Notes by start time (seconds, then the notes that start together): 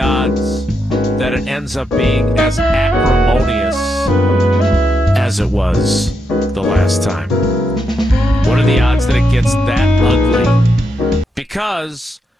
0.01 C#2 D3 G3 C4 F4 A#4, open hi-hat
0.23 D#3 G#3 C#4 F#4 B4
0.36 closed hi-hat
0.57 open hi-hat
0.68 G#1, open hi-hat
0.90 D#3 G#3 C#4 F#4 B4, snare
1.04 closed hi-hat
1.23 muted upright bass stroke
1.35 C#2, open hi-hat
1.70 closed hi-hat
1.91 E3 A#3 D#4 G#4 C#5, muted upright bass stroke, open hi-hat
2.03 G#1, open hi-hat
2.37 D#4 D#5, snare, closed hi-hat
2.57 C#2 E4 E5, kick, crash
2.70 F#1
2.92 E3 A#3 D#4 F#4 G#4 C#5 F#5
3.04 E1, closed hi-hat
3.35 D#4 D#5
3.39 C#2 E4 E5, open hi-hat
3.73 C#4 C#5, closed hi-hat
4.06 F#2 D3 G3 B3 C4 F4 A#4 B4, open hi-hat
4.29 E3 G#3 C#4 F#4 B4
4.40 closed hi-hat
4.52 snare
4.61 E4 E5, snare, open hi-hat
4.72 C#2, open hi-hat
5.06 G2, closed hi-hat
5.28 open hi-hat
5.40 B1, open hi-hat
5.73 G#1 D#3 G#3 C#4 F#4 B4, closed hi-hat
5.95 open hi-hat
6.07 C#2, open hi-hat
6.29 D#3 G#3 C#4 F#4 B4
6.41 closed hi-hat
6.61 E3 A#3 D#4 G#4 C#5, muted upright bass stroke, open hi-hat
6.75 F#2, open hi-hat
7.09 closed hi-hat
7.30 C#3 F#3 B3 E4 A#4, open hi-hat
7.43 C#2, open hi-hat
7.76 snare
7.88 snare
7.98 snare
8.09 G#1 C#4, kick, crash
8.30 kick
8.42 A#1 D#4, hi-hat pedal, ride
8.63 C#3 F#3 B3 F4 G#4, ride
8.76 B1, ride
8.99 B3
9.09 A#1 C#4, hi-hat pedal, ride
9.31 ride
9.42 G#1 C#4, ride
9.76 F#1 D#4, hi-hat pedal, ride
9.97 A#2 F3 D#4 G#4 B4, ride
10.10 B1, ride
10.31 B3, snare
10.44 A#1 C#4, hi-hat pedal, ride
10.65 ride
10.78 C#2, ride
10.98 D#3 G#3 C#4 F#4 A#4
11.12 D#2, hi-hat pedal, ride